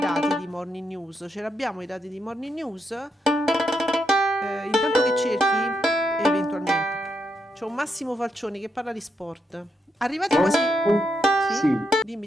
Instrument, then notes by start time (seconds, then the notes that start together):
pipa
Already playing: B2
0.02 D4
0.09 D4
0.16 D4
0.23 D4
0.31 D4
3.26 D4
3.48 E4
3.54 E4
3.60 E4
3.68 E4
3.72 E4
3.80 E4
3.88 E4
3.93 E4
4.09 G4
4.74 A4
4.95 B2 B4
5.41 G4
5.84 E4
6.25 D4
6.67 G3 G4
10.31 D3 D4
10.54 E4
11.24 G4
11.92 A4